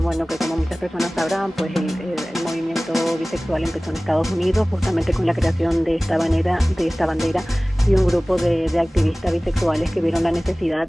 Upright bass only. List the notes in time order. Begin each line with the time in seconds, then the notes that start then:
3.35 C2
3.63 F2
3.93 G2
4.24 F#2
4.53 F2
4.82 G#2
5.12 A#2
5.41 F2
5.71 D#2
5.89 muted upright bass stroke
6.00 G2
6.30 F2
6.59 D#2
6.77 muted upright bass stroke
6.89 D2
7.19 G1
7.49 F#1
7.78 A1
8.08 G1
8.38 A#1
8.55 muted upright bass stroke
8.66 D2
8.96 G2
9.06 F2
9.16 D2
9.26 F2
9.56 G#2
9.85 G2
10.15 F2
10.45 D#2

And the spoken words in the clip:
bueno, que como muchas personas sabrán, pues el, movimiento bisexual empezó en Estados Unidos justamente con la creación de esta bandera, de esta bandera y un grupo de, activistas bisexuales que vieron la necesidad